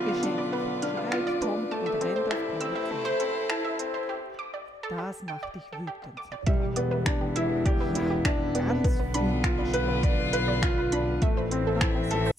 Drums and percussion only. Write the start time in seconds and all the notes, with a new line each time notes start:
0.23 closed hi-hat
0.82 closed hi-hat
1.12 finger snap
1.42 closed hi-hat
2.01 closed hi-hat
2.31 finger snap
2.61 closed hi-hat
3.20 closed hi-hat
3.50 finger snap
3.79 closed hi-hat
6.02 high tom
6.17 mid tom
6.32 mid tom
6.46 kick, closed hi-hat
6.76 closed hi-hat
7.06 finger snap, kick, closed hi-hat
7.36 closed hi-hat
7.66 kick, closed hi-hat
7.95 closed hi-hat
8.25 finger snap, kick, closed hi-hat
8.55 closed hi-hat
8.84 kick, closed hi-hat
9.14 closed hi-hat
9.44 finger snap, kick, closed hi-hat
9.74 closed hi-hat
10.03 kick, closed hi-hat
10.33 closed hi-hat
10.63 finger snap, kick, closed hi-hat
10.92 closed hi-hat
11.22 kick, closed hi-hat
11.51 closed hi-hat
11.81 finger snap, kick, closed hi-hat
12.11 closed hi-hat